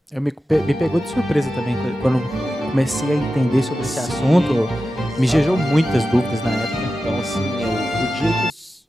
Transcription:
0.49 A#3 D4 G4
0.54 G1 G2 G3 G4 G5
0.69 A#3 A#4
0.83 G1 G2 G3 G4 A4 A5
0.98 A#3 A#4 A#5
1.13 G1 G2 G3 G4 G5
1.27 A#3 A#4
1.42 G1 G2 G3 G4 A4 A5
1.56 A#3 A#4
1.71 G1 G2 G3 G4 A#4 A#5
1.85 A#3 A#4
2.00 G1 G2 G3 G4 C5 C6
2.16 A#3 A#4
2.27 C4 D4 F#4
2.31 A1 A2 D4 D5 D6
2.45 C4 A4
2.60 A1 A2 D4 F#4 A4 A5
2.76 C4 A4
2.90 A1 A2 D4 F#4 C5 C6
3.04 C4 A4
3.20 A1 A2 D4 F#4 A#4 A#5
3.34 C4 A4
3.49 A1 A2 D4 F#4 A4 A5
3.65 C4 A4
3.79 A1 A2 D4 F#4 F#5
3.95 C4 A4
4.06 A#2 A#3 D4 G4 A#5
4.10 A#1 A#2 G3 A#4
4.24 A#3 A#4
4.38 A#1 A#2 G3 G4 C5 C6
4.53 A#3 A#4 D5 D6
4.68 A#1 A#2 G3 G4 A#4 A#5
4.83 A#3 A#4
4.97 A#1 A#2 G3 G4 C5 C6
5.13 A#3 A#4
5.27 A#1 A#2 G3 G4 D5 D6
5.43 A#3 A#4
5.57 A#1 A#2 G3 G4 F5 F6
5.71 A#3 A#4
5.82 A#3 D4 G4
5.86 G1 G2 G3 D4 G5 G6
6.00 A#3 G4
6.15 G1 G2 G3 D4 D5 D6
6.31 A#3 G4
6.45 G1 G2 G3 D4 F5 F6
6.61 A#3 G4
6.74 G1 G2 G3 D4 D#5 D#6
6.90 A#3 G4
7.04 G1 G2 G3 D4 D5 D6
7.19 A#3 G4
7.34 G1 G2 G3 D4
7.49 A#3 G4
7.60 A1 A2 A3 C4 F4 C5 F5 F6
7.64 A2 F4
7.78 C4 A4
7.93 A1 A2 A3 F4
8.08 C4 A4
8.21 A1 A2 A3 F4 A5 A6
8.37 C4 A4

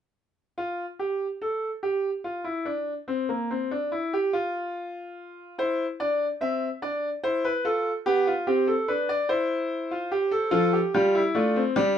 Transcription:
0.58 F4
0.99 G4
1.42 A4
1.83 G4
2.24 F4
2.44 E4
2.65 D4
3.08 C4
3.29 A#3
3.51 C4
3.71 D4
3.92 E4
4.13 G4
4.33 F4
5.58 E4 C5
6.00 D4 D5
6.41 C4 E5
6.82 D4 D5
7.23 E4 C5
7.45 B4
7.65 F4 A4
8.06 B3 G4
8.27 F4
8.47 C4 G4
8.67 A4
8.88 D4 B4
9.09 D5
9.29 E4 C5
9.91 F4
10.12 G4
10.31 A4
10.51 F3 F4 A4
10.73 G4
10.94 G3 F4 G4
11.15 E4
11.35 A3 D4 F4
11.56 C4
11.76 G3 D4 G4

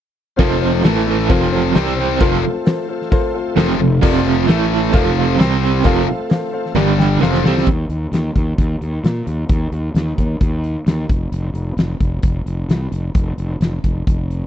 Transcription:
0.36 F1 F2 C3 C4 F4 A4 C5, kick, open hi-hat, cowbell
0.40 F3
0.61 C4 F4 A4
0.83 A1 A2 E3 A3 E4 A4 E5, snare, open hi-hat, cowbell
1.07 A3 E4 A4
1.20 snare
1.28 F1 F2 C3 F3 C4 F4 A4 C5, kick, open hi-hat, cowbell
1.52 C4 F4 A4
1.74 C2 C3 G3 C4 G4 C5, snare, open hi-hat, cowbell
1.97 C4 G4 C5, snare
2.20 F1 F2 C3 F3 A3 C4 F4 A4 C5, kick, open hi-hat, cowbell
2.43 F4 A4 C5
2.65 F4 A4 C5, snare, open hi-hat, cowbell
2.88 F4 A4 C5
3.02 snare
3.10 F4 A4 C5, kick, open hi-hat, cowbell
3.34 F4 A4 C5
3.56 F1 F2 C3 F3 F4 A4 C5, snare, open hi-hat, cowbell
3.79 F1 F2 C3 F4 A4 C5
4.02 F1 F2 C3 F3 F4 A4 D5, kick, crash, cowbell
4.25 F4 A4 C5
4.46 A1 A2 E3 A3 E4 A4 E5, snare, open hi-hat, cowbell
4.71 E4 A4 E5
4.84 snare
4.91 F1 F2 C3 F3 A3 C4 F4 A4 C5 F5, kick, open hi-hat, cowbell
5.17 A4 C5 F5
5.37 C2 C3 G3 C4 G4 C5 G5, snare, open hi-hat, cowbell
5.62 G4 C5 G5
5.83 F1 F2 C3 F3 A3 C4 F4 A4 C5 F5, kick, open hi-hat, cowbell
6.07 A4 C5 F5
6.30 A4 C5 F5, snare, open hi-hat, cowbell
6.52 A4 C5 F5
6.66 snare
6.74 G1 G2 D3 G3 D4 G4 D5 G5, snare, cowbell
6.97 G4 D5 G5, snare
7.20 F1 F2 C3 F3 C4 F4 A4 C5 F5, snare, cowbell
7.34 snare
7.44 C2 C3 G3 C4 A4 C5 F5, snare
7.57 snare
7.67 D#2, kick, closed hi-hat
7.89 D#2, closed hi-hat
8.12 D#2, snare, closed hi-hat
8.36 D#2, kick, closed hi-hat
8.58 D#2, kick, closed hi-hat
8.81 D#2, closed hi-hat
9.04 A#2, snare, closed hi-hat
9.27 D#2, closed hi-hat
9.49 D#2, kick, closed hi-hat
9.72 D#2, closed hi-hat
9.94 D#2, snare, closed hi-hat
10.18 D#2, kick, closed hi-hat
10.41 D#2, kick, closed hi-hat
10.64 closed hi-hat
10.87 D#2, snare, closed hi-hat
11.09 F1, kick, closed hi-hat
11.32 F1, closed hi-hat
11.54 F1, closed hi-hat
11.77 F1, snare, closed hi-hat
12.00 F1, kick, closed hi-hat
12.22 F1, kick, closed hi-hat
12.46 F1, closed hi-hat
12.69 C2, snare, closed hi-hat
12.92 F1, closed hi-hat
13.15 F1, kick, closed hi-hat
13.38 F1, closed hi-hat
13.60 F1, snare, closed hi-hat
13.84 F1, kick, closed hi-hat
14.07 F1, kick, closed hi-hat
14.31 closed hi-hat

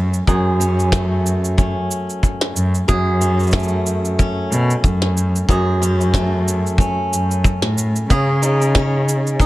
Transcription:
Already playing: F#2 A3 C#4 G#4
0.14 shaker
0.27 F#2 G#4, kick, shaker
0.60 C#4, shaker
0.80 shaker
0.92 A3, kick, snare, shaker
1.26 shaker
1.45 shaker
1.57 C#4, kick, shaker
1.91 shaker
2.10 shaker
2.23 kick, shaker
2.41 snare
2.55 F#2, shaker
2.75 shaker
2.88 F#2 G#4, kick, shaker
3.21 C#4, shaker
3.40 shaker
3.43 shaker
3.47 shaker
3.51 A3, kick, snare, shaker
3.59 shaker
3.63 shaker
3.68 shaker
3.86 shaker
4.05 shaker
4.19 C#4, kick, shaker
4.51 B2, shaker
4.70 shaker
4.84 F#2, kick, shaker
5.02 snare
5.17 shaker
5.36 shaker
5.49 F#2 G#4, kick, shaker
5.82 C#4, shaker
6.01 shaker
6.14 A3, kick, snare, shaker
6.48 shaker
6.67 shaker
6.78 C#4, kick, shaker
7.12 F#2, shaker
7.31 shaker
7.44 kick, shaker
7.62 A2, snare
7.78 shaker
7.96 shaker
8.10 C#3 G#4, kick, shaker
8.42 D#4, shaker
8.62 shaker
8.75 C#4, kick, snare, shaker
9.09 shaker
9.27 shaker
9.40 D#4, kick, shaker

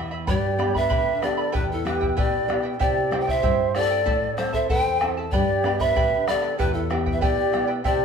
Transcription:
Already playing: E2 E3 E4 E5 G5
0.11 E4 E5 B5
0.27 G2 G4 B4 D5 G5 B5, bombo low
0.58 B3 D4 G4 B4 D5 G5 B5, bombo rim
0.74 B4 D5 E5 B5, bombo low
0.89 D3 G4 B4 D5 G5 B5, bombo low
1.22 B3 D4 G4 A4 B4 D5 G5 B5, bombo rim
1.37 B4 D5 B5
1.52 E2 E4 G4 B4 E5 G5, bombo low
1.71 E4 A4
1.85 B3 E4 G4 B4 E5 G5, bombo rim
1.89 G4
2.01 E4 B4 G5, bombo low
2.17 B2 E4 G4 B4 D5 E5 G5, bombo low
2.21 G4
2.48 B3 E4 G4 B4 E5 G5, bombo rim
2.63 E4 B4 G5
2.79 C3 E4 G4 C5 D5 E5 G5, bombo low
3.11 C4 E4 G4 C5 E5 G5, bombo rim
3.20 D5 G5
3.27 E4 C5 E5 G5, bombo low
3.43 G2 E4 G4 C5 E5 G5, bombo low
3.75 C4 E4 G4 A4 C5 D5 E5 G5, bombo rim
3.90 E4 C5 G5
4.06 A2 E4 A4 C5 E5 A5, bombo low
4.37 C4 E4 A4 C5 E5 A5, bombo rim
4.53 E4 A4 C5 E5 A5, bombo low
4.69 E2 E4 A4 C5 E5 G5 A5, bombo low
5.01 C4 E4 A4 E5 A5, bombo rim
5.17 E4 A4 A5
5.31 G2 G4 B4 D5 G5 B5, bombo low
5.63 B3 D4 G4 B4 D5 G5 B5, bombo rim
5.79 B4 C5 D5 E5 B5, bombo low
5.86 B4
5.96 D3 G4 B4 D5 G5 B5, bombo low
6.27 B3 D4 G4 A4 B4 D5 G5 B5, bombo rim
6.42 B4 D5 B5
6.58 E2 E4 G4 B4 E5 G5, bombo low
6.74 E4 A4
6.90 B3 E4 G4 B4 E5 G5, bombo rim
7.06 E4 B4 G5, bombo low
7.12 B4 E5
7.21 B2 E4 G4 B4 D5 E5 G5, bombo low
7.52 B3 E4 G4 B4 E5 G5, bombo rim
7.67 E4 B4 G5
7.84 C3 E4 G4 C5 D5 E5 G5, bombo low

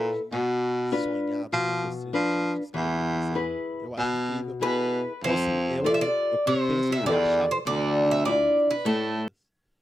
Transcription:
Already playing: A#2 E4 A4 B4
0.32 B2
0.92 D4 F4 B4
1.52 B2 F3
2.13 F3 D4 F4 B4
2.74 E2 E3
3.35 E4 G#4 B4
3.97 B2
4.61 B2 E4 G#4 B4
5.24 F2 F3 C5
5.84 F4 G4 A4 D5
5.94 E5
6.01 D5
6.47 C3 C5
6.92 E5
7.06 E2 F4 G4 A4 D5
7.51 C5
7.66 D2 D3 D5
8.11 E5
8.25 D4 E4 F4 D5
8.71 B4
8.85 A2 A3 A4

